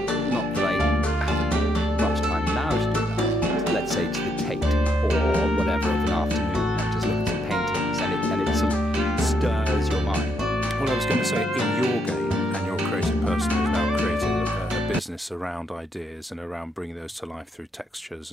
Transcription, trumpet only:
0.57 D5
1.05 F4
1.53 G4
1.76 A4
4.64 C5
5.13 A#4
5.85 A4
6.08 F#4
6.33 A4
7.51 A#4
8.00 A4
8.73 G4
8.96 F4
9.21 A4
10.40 D5
10.89 C5
11.62 A#4
11.84 G4
12.10 A#4
13.29 G4
13.41 F4
13.53 F#4
13.66 A4
13.77 C5
13.89 D5

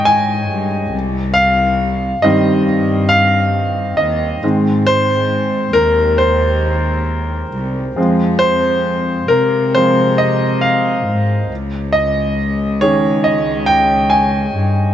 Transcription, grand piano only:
Already playing: D#3 G#3 C#4 C#5 D#5 G5
0.05 G#5
1.34 F5
2.22 D#3 G3 C4 D#5
3.09 F5
3.97 D#5
4.43 D#3 G#3 C4
4.87 C5
5.73 A#4
6.18 C5
7.96 F3 G#3 C4
8.39 C5
9.28 A#4
9.75 F3 G#3 C4 C5
10.18 D#5
10.61 F5
11.93 D#5
12.81 D#3 C#4 G#4 C#5
13.24 D#5
13.66 G5
14.10 G#5

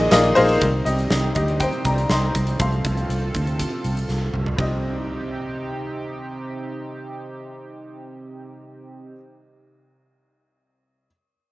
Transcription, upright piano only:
Already playing: A#2 A#3 D#4 F4 G#4 D#5
0.10 A#3 D#4 F4 G#4 D5 D#5
0.35 A#3 D#4 F4 G#4 C5
0.62 D#3 G3 C4
0.85 G4 D#5
1.35 G4 D#5
1.60 C5 G5
1.85 D5 A#5
2.09 D#5 C6
2.59 F3 A3 C4 F5 C6
4.57 C2 C4 D#4 G4 D#5

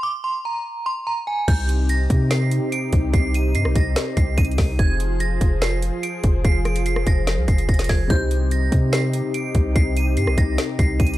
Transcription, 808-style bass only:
1.48 C2
2.10 C3
2.93 C2
3.14 C2
3.55 G2
3.65 C2
3.76 C2
4.17 C2
4.38 C2
4.58 C2
4.79 F1
5.41 F1
6.24 F1
6.45 F1
7.07 F1
7.38 C2
7.48 F1
7.69 F1
7.89 F1
8.10 C2
8.72 C3
9.55 C2
9.76 C2
10.17 G2
10.27 C2
10.38 C2
10.79 C2
11.00 C2

